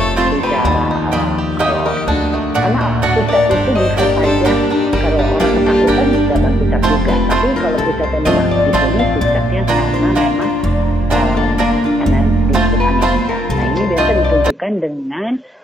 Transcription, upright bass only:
Already playing: F1
0.64 D#2
2.07 D2
3.50 G1
4.93 G1
5.41 A1
5.88 G1
6.35 F1
7.78 C2
8.25 G1
8.73 A1
9.21 A#1
10.63 F1
12.06 F1
13.49 C2

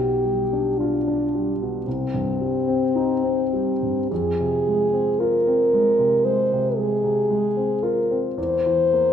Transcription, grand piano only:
Already playing: B1 B2
0.25 G3
0.53 D4
0.80 F4
1.08 D4
1.35 G3
1.62 B2
1.87 C2
2.14 G2
2.41 G3
2.68 C4
2.95 D#4
3.23 C4
3.53 G3
3.83 G2
4.12 F2
4.40 C3
4.67 G#3
4.93 C4
5.20 F4
5.47 C4
5.73 G#3
5.99 C3
6.25 G#3
6.52 C3
6.79 G#3
7.04 C3
7.30 G#3
7.57 C4
7.83 F4
8.11 C4
8.38 E2
8.66 E3
8.93 A#3

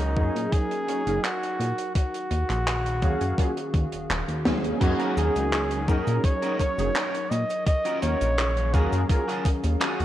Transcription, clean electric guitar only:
4.81 muted clean electric guitar stroke
5.00 C#4 D#4 F#4 A#4
5.88 C#4 D#4 F#4 A#4
6.42 C#4 D#4 F#4 A#4
6.78 muted clean electric guitar stroke
6.95 C#4 D#4 F#4 A#4
7.31 muted clean electric guitar stroke
7.67 muted clean electric guitar stroke
7.85 C#4 F4 F#4 A#4
8.73 C#4 F4 F#4 G#4
9.28 C#4 F4 F#4 G#4
9.64 muted clean electric guitar stroke
9.80 C#4 F4 F#4 G#4

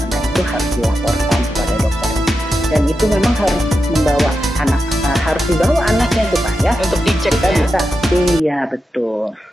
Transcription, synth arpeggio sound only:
0.11 B4 B5
0.24 B5
0.35 E5 E6
0.47 A5 A6
0.59 A4 A5
0.83 B4 B5
0.95 B5
1.07 E5 E6
1.19 A5 A6
1.31 A4 A5
1.55 B4 B5
1.67 B5
1.79 E5 E6
1.91 A5 A6
2.03 A4 A5
2.27 B4 B5
2.40 B5
2.52 E5 E6
2.64 A5 A6
2.75 A4 A5
2.99 B4 B5
3.11 B5
3.23 E5 E6
3.35 A5 A6
3.47 A4 A5
3.71 B4 B5
3.83 B5
3.95 E5 E6
4.07 A5 A6
4.19 A4 A5
4.43 B4 B5
4.55 B5
4.67 A4 A5
4.91 D5 D6
5.03 D6
5.15 F5 F6
5.27 A5 A6
5.39 A4 A5
5.63 D5 D6
5.75 D6
5.87 F5 F6
5.99 A5 A6
6.11 A4 A5
6.35 D5 D6
6.47 D6
6.59 F5 F6
6.71 A5 A6
6.83 A4 A5
7.07 D5 D6
7.19 D6
7.31 F5 F6
7.43 A5 A6
7.55 A4 A5
7.79 D5 D6
7.91 D6
8.03 F5 F6
8.15 A5 A6
8.28 A4 A5

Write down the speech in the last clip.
Nah itu harus dilaporkan kepada dokternya dan itu memang harus membawa anak uh, harus dibawa anaknya supaya untuk dicek kita ya? bisa iya betul.